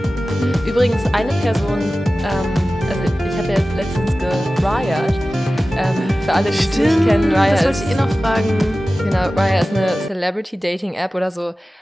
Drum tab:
HH |xxoxxxoxxxoxxxox|xxoxxxoxxxoxxxox|xxoxxxoxxxoxxxox|xxoxxxoxxxoxxxox|
CP |--x-x-------x---|--x-x-------x---|--x-x-------x---|--x-x-------x---|
SD |----o-------o---|-o--o-------o---|----o-------o---|-o--o-------o---|
T1 |-------------o--|------o--------o|-------------o--|------o--------o|
BD |o---o--oo---o---|o---o---o---o---|o---o---o---o---|o---o---o---o---|

HH |xxoxxxoxxxoxxxox|
CP |--x-x-------x---|
SD |-o--o-------o---|
T1 |-------------o--|
BD |o---o---o-------|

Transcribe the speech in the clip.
Hm. Übrigens, eine Person, ähm, also ich habe ja letztens geriot. Ähm, für alle, die es nicht kennen, Raya das wollte ist, ich eh noch fragen. genau, Raya ist eine Celebrity-Dating-App oder so.